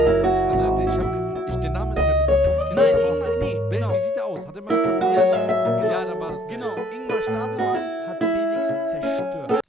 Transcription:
Already playing: A#4
0.05 F#1 F#2 F#3 E4
0.24 F#4
0.53 G#1 F#3
0.87 E4
1.01 A#1 C#3 E4
1.35 E4, muted upright bass stroke
1.49 B1 F#3
1.96 C#2 F#2 D#5
2.28 C#5
2.44 D#2 F#3
2.61 D#5
2.77 A#4 C#5
2.93 E2 C#3 A#4
3.26 A#4
3.41 G#2 F#3
3.89 F#2 C#5
4.36 F#3
4.69 E4 A#4
4.84 C#3 F#3
5.01 F#4
5.17 F#3 C#5
5.33 G#2 E5
5.49 E5
5.65 A#2
5.82 B2 A4
6.29 F#3
6.63 A4
6.77 F#3 B4
7.09 A4 B4
7.26 A2
7.58 G#2 F#4
7.74 F#2 E4
8.21 F#3 E4
8.55 C#4
8.69 C#3
9.03 C#4
9.18 F#3
9.49 C#4 A4

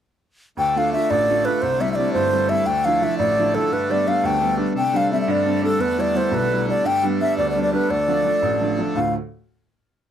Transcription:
0.57 D2 D3 A3 G5
0.76 A3 D4 F4 F5
0.92 A3 D4 F4 E5
1.10 A1 D5
1.30 A3 D4 F4
1.45 A3 D4 F4 B4
1.62 C2 C5
1.80 G3 C4 E4 E5
1.92 D5 E5
1.98 G3 C4 E4
2.13 G1 C5
2.32 G3 C4 E4
2.49 G3 C4 E4 E5
2.66 D2 G5
2.85 F3 D4 E4 F5
3.02 F3 D4 E4 E5
3.18 A1 D5
3.39 F3 D4 E4
3.55 F3 D4 E4 A4
3.72 G2 B4
3.90 G3 B3 D4 D5
4.06 G3 B3 D4 F5
4.23 D2 G5
4.40 G3 B3 D4
4.57 G3 B3 D4
4.74 C3 D3 A3 G5
4.93 G3 C4 D4 F5
5.11 G3 C4 D4 E5
5.21 E5
5.28 G2 D5
5.45 G3 C4 D4
5.62 G3 C4 D4 A4
5.79 E2 B4
5.98 G3 B3 E4 D5
6.15 G3 B3 E4 C5
6.32 B1 B4
6.52 G3 B3 E4
6.68 G3 B3 E4 D5
6.85 G2 G5
7.03 G3 B3 D4
7.21 G3 B3 D4 E5
7.37 D2 D5
7.50 D5
7.56 G3 B3 D4
7.63 D5
7.73 G3 B3 D4 B4
7.90 D2 D5
8.08 F3 A3 D4
8.25 F3 A3 D4
8.42 A1
8.61 F3 A3 D4
8.78 F3 A3 D4
8.95 D2 A2 D3 A3 F4 A4 F5

